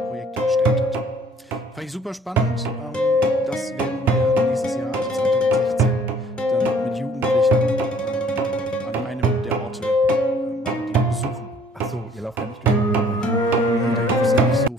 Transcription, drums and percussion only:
0.36 frame drum
0.65 frame drum
0.95 frame drum
1.51 frame drum
2.36 frame drum
2.65 frame drum
3.22 frame drum
3.79 frame drum
4.07 frame drum
4.36 frame drum
4.94 frame drum
5.51 frame drum
5.79 frame drum
6.08 frame drum
6.65 frame drum
7.22 frame drum
7.51 frame drum
7.80 frame drum
8.38 frame drum
8.94 frame drum
9.23 frame drum
9.51 frame drum
10.09 frame drum
10.67 frame drum
10.95 frame drum
11.23 frame drum
11.80 frame drum
12.37 frame drum
12.66 frame drum
12.94 frame drum
13.52 frame drum
14.09 frame drum
14.38 frame drum

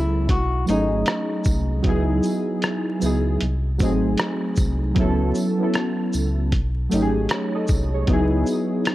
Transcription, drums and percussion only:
0.29 kick, closed hi-hat
0.67 closed hi-hat, tambourine, shaker
1.06 cross-stick, closed hi-hat
1.44 kick, tambourine, shaker
1.84 kick, closed hi-hat
2.23 tambourine, shaker
2.62 cross-stick, closed hi-hat
3.01 tambourine, shaker
3.40 closed hi-hat
3.79 kick, closed hi-hat, tambourine, shaker
4.18 cross-stick, closed hi-hat
4.56 kick, tambourine, shaker
4.96 kick, closed hi-hat
5.35 tambourine, shaker
5.74 cross-stick, closed hi-hat
6.13 tambourine, shaker
6.52 kick, closed hi-hat
6.91 closed hi-hat, tambourine, shaker
7.29 cross-stick, closed hi-hat
7.67 kick, tambourine, shaker
8.07 kick, closed hi-hat
8.46 tambourine, shaker
8.85 cross-stick, closed hi-hat

